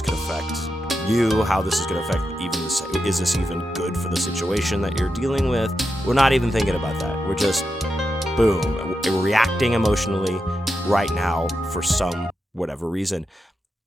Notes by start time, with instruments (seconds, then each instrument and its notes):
0.07 fingered electric bass D#2, grand piano D#3, flute section A#4 G5 D#6, clean electric guitar A#4, kick, closed hi-hat, crash
0.48 grand piano A#3, closed hi-hat
0.89 grand piano G4, clean electric guitar C#5, snare, closed hi-hat, tambourine
1.30 fingered electric bass D#2, grand piano A#3, clean electric guitar C5, closed hi-hat
1.70 grand piano G4, clean electric guitar A#4, closed hi-hat
2.12 grand piano A#3, kick, closed hi-hat
2.52 grand piano G4, snare, closed hi-hat, tambourine
2.93 fingered electric bass F2, grand piano F3, flute section G#4 F5, clean electric guitar G#4, closed hi-hat
3.35 grand piano C4, kick, closed hi-hat
3.75 grand piano F3, closed hi-hat
3.96 fingered electric bass F2
4.16 grand piano C4, snare, closed hi-hat, tambourine
4.57 fingered electric bass D#2, grand piano F3, flute section D#5, closed hi-hat
4.98 grand piano C4, kick, closed hi-hat
5.38 fingered electric bass F2, grand piano F3, kick, closed hi-hat
5.79 fingered electric bass C2, grand piano C4, snare, closed hi-hat, tambourine
6.19 fingered electric bass A#1, grand piano F3, closed hi-hat
6.60 fingered electric bass D#2, grand piano D#3, flute section A#4 G5 D#6, clean electric guitar A#4, kick, closed hi-hat
7.00 grand piano A#3, closed hi-hat
7.40 grand piano G4, clean electric guitar C#5, snare, closed hi-hat, tambourine
7.48 clean electric guitar C5
7.57 clean electric guitar C#5
7.81 fingered electric bass D#2, grand piano A#3, clean electric guitar C5, closed hi-hat
7.90 clean electric guitar A#4
7.99 clean electric guitar C5
8.22 grand piano G4, closed hi-hat
8.26 clean electric guitar A#4
8.63 grand piano A#3, kick, closed hi-hat
9.03 grand piano G4, snare, closed hi-hat, tambourine
9.40 clean electric guitar C#5
9.44 fingered electric bass F2, grand piano F3, flute section G#4 F5, closed hi-hat
9.48 clean electric guitar C5
9.85 grand piano C4, kick, closed hi-hat
10.27 grand piano G#4, closed hi-hat
10.47 fingered electric bass F2
10.67 grand piano C4, snare, closed hi-hat, tambourine
11.08 fingered electric bass D#2, grand piano G#4, closed hi-hat
11.49 grand piano C4, closed hi-hat
11.90 fingered electric bass F2, grand piano G#4 D#5, kick, closed hi-hat
12.12 grand piano F5, closed hi-hat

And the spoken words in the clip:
could affect you, how this is going to affect even this. Is this even good for the situation that you're dealing with? We're not even thinking about that. We're just, boom, reacting emotionally right now for some whatever reason.